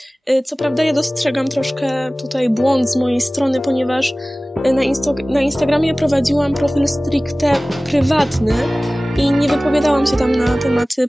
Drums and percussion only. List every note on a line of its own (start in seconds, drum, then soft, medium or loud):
7.53 snare soft
7.70 snare soft
8.01 mid tom medium
8.19 snare medium
8.34 floor tom medium
8.50 kick medium
8.50 crash medium
8.83 closed hi-hat soft
9.16 kick medium
9.16 closed hi-hat soft
9.48 cross-stick medium
9.48 closed hi-hat medium
9.81 closed hi-hat soft
10.13 kick medium
10.13 closed hi-hat soft
10.46 kick loud
10.46 closed hi-hat medium
10.79 closed hi-hat soft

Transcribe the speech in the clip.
Y, co prawda ja dostrzegam troszkę tutaj błąd z mojej strony, ponieważ y, na, Insto na Instagramie prowadziłam profil stricte prywatny i nie wypowiadałam się tam na tematy